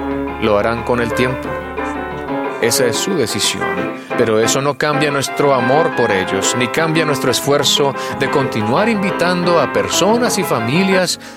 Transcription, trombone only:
0.00 0.27 C#3 loud
1.12 1.31 C5 loud
1.29 1.44 D4 loud
1.45 1.61 C5 loud
1.62 1.77 C4 medium
1.78 1.94 C4 loud
1.94 2.13 C4 loud
2.11 2.29 D3 loud
2.27 2.43 C3 loud
2.44 2.60 C3 medium
2.60 2.93 C#3 loud
3.61 3.76 G4 loud
3.76 3.85 C4 medium
4.11 4.18 C4 loud
4.42 4.51 C4 loud
4.93 5.01 C4 loud

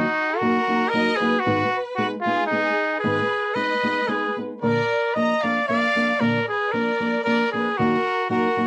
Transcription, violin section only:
0.00 0.39 F#4 medium
0.38 0.91 A#4 medium
0.90 1.19 D#5 loud
1.17 1.42 B4 medium
1.43 1.96 B4 medium
1.97 2.10 B4 medium
2.24 2.48 G#4 medium
2.49 2.98 G#4 medium
2.99 3.50 B4 medium
3.54 4.08 D#5 medium
4.08 4.37 B4 medium
4.64 5.13 D5 medium
5.17 5.44 A#5 medium
5.42 5.66 F5 medium
5.68 6.17 F5 loud
6.20 6.48 D5 medium
6.49 6.72 B4 medium
6.74 7.24 D5 medium
7.25 7.51 D5 medium
7.54 7.77 B4 medium
7.77 8.29 A#4 medium
8.30 8.66 A#4 medium

